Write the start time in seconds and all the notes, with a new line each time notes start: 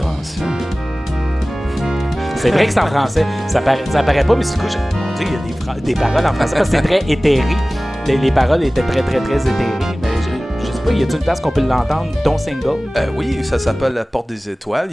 0.02 D#2 D#3 G3 C4 F4, kick, crash
0.36 F2 D#3 G3 A#3 C4 F4 G4 A#4 F5, kick, hi-hat pedal, ride
0.40 F4
0.59 snare, ride
0.71 A#1 D#3 G3 C4 F4 G4 A#4 D#5, kick, ride
0.75 A#3 D#4
1.07 C2 D#3 G3 A#3 C4 D#4 F4 G4 A#4 D#5, kick, hi-hat pedal, ride
1.41 A#1 A#2 C#3 G#3 A#3 C#4 F4, kick, snare, ride
1.45 F3 G#3 A#3 C#4 G#4 C#5
1.53 G#1
1.64 F1, kick
1.77 C#2 A#2 G#3 C#4 F4 G#4 A#4 F5, kick, hi-hat pedal, ride
2.00 ride
2.10 D#2 D#3 G3 A#3 C#4 D#4 G4, kick, ride
2.14 A#3 C#4 D#4 G4 A#4 C#5 G5
2.34 muted upright bass stroke, snare
2.46 G2 D#3 A#3 C#4 G4, kick, hi-hat pedal, ride
2.80 G#2 C3 G#3 C4 G4 A#4, kick, ride
2.84 A#4
3.04 snare
3.16 G2 C3 D#3 G#3 C4 D#4 G4 G#4 A#4 C5 G#5, kick, hi-hat pedal, ride
3.38 snare, ride
3.50 F2 G#3 C4 D#4 G4 A#4 C5 G5, kick, ride
3.74 snare
3.85 D#2 G#3 C4 D#4 G4 A#4 C5 G5, kick, hi-hat pedal, ride
4.08 kick, ride
4.19 D2 D3 G#3 C4 D4 F4 G#4 C5 F5, kick, ride
4.23 C4 F4
4.55 F2 C3 D3 F3 G#3 C4 F4 C5 D5 G#5, kick, snare, hi-hat pedal, ride
4.78 kick
4.90 G2 A#2 D#3 F3 G3 B3 D#4 F4 B4 D#5 A#5, kick, ride
4.94 F3
5.25 D#2 G2 F3 B3 D#4, kick, hi-hat pedal, ride
5.37 snare
5.49 snare, ride
5.60 C2 C3 D#3 A#3 C4 D4 D#4, kick, ride
5.84 snare
5.95 G#1 C3 D#3 A#3 D4 D#4 G4 A#4 D5 G5, kick, hi-hat pedal, ride
6.18 snare, ride
6.30 A#1 C3 D#3 G3 A#3 D4 D#4 G4 D5 D#5, kick
6.65 G1 C3 D#3 G3 A#3 D4 D#4 G4 D5 D#5, kick, hi-hat pedal, ride
6.88 muted upright bass stroke
7.00 F1 D#3 F3 G#3 A#3 D#4 G#4, kick, ride
7.23 snare, ride
7.35 C2 C3 D#3 F3 A#3 D#4 G#4 D#5 G5 A#5, kick, hi-hat pedal, ride
7.58 ride
7.70 A#1 A#2 D3 F3 G#3 D4 F4, kick, ride
7.74 F4 A#4 D5 G#5
7.94 ride
8.05 D2 A#2 D3 F3 G#3 D4 F4 A#4 D5 G#5, kick, hi-hat pedal, ride
8.28 kick, ride
8.39 D#2 D#3 G3 C4, ride
8.43 C4 F4
8.52 C2
8.63 A#1, snare
8.76 F2 D#3 G3 A#3 C4 F4 G4 A#4 F5, kick, hi-hat pedal, ride
8.98 ride
9.10 C3 G3 G#3 A#3 C4 E4 G4 A#4 E5, kick, ride
9.14 A#3 E4
9.34 kick
9.44 G2 C3 A#3 E4 G4 A#4 C5 G5, kick, hi-hat pedal, ride
9.49 G#3 A#3 E4
9.79 F2 F3 G#3 C4 D#4 F4 G#4 C5 F5, kick, ride
9.83 D#4 G#4
10.02 G#3 C4 D#4 F4 G#4 D#5, kick, crash
10.15 D#2 F3 C4 D#4 G#4, hi-hat pedal
10.37 F3 G#3 C4 D4 F4 G#4 D5, muted upright bass stroke
10.50 A#1 A#2 C3 G#3 A#3 C4 D4
10.63 snare
10.74 snare
10.85 D2 A#2 G#3 C4 D4 A#4, snare, hi-hat pedal
10.98 snare
11.09 C5, snare
11.21 D#2 D#3 G3 C4 F4 D5, kick, crash
11.44 C5
11.55 G#1 D#3 G3 C4 F4 A#4 D#5, kick, hi-hat pedal, ride
11.78 D5, kick, ride
11.90 G1 D#3 G3 C4 F4 D#5, kick, ride
12.13 D5, kick, crash
12.25 G#1 D#3 G3 C4 F4, hi-hat pedal
12.47 C5, muted upright bass stroke, ride
12.61 A#1 A#2 G#3 C#4 F4 A#4, kick, ride
12.86 G4
12.96 C#2 A#2 F3 G#3 A#3 C#4 D#4 F4 G#4, kick, hi-hat pedal, ride
13.31 D#2 D#3 A#3 C#4 G4, kick, ride
13.54 G#4, kick
13.66 G2 D#3 G3 A#3 C4 C#4 F4 G4 A#4, kick, hi-hat pedal, ride